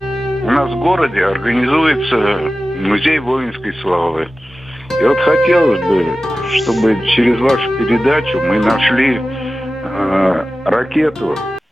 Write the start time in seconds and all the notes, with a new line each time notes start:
Already playing: C2 G4
0.44 F4
1.04 A#4
1.12 G4
4.44 C2
4.90 C5
5.82 A#4
6.23 G4
6.30 F4
6.36 G4
6.68 G4
6.77 A#4
6.84 G4
6.92 A#4
6.99 G4
7.08 A#4
7.17 G4
7.24 A#4
7.33 G4
7.41 A#4
7.49 G4
7.81 A#4
8.26 C5
8.62 D#4
8.70 C4
11.15 F4
11.32 G4 A#4
11.41 G4